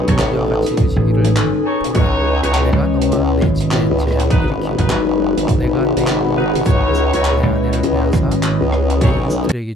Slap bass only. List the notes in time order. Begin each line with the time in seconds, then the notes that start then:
0.08 B1
0.96 A1
2.73 C#2
3.42 G#1
4.79 G#1
7.43 C#2
8.13 G#1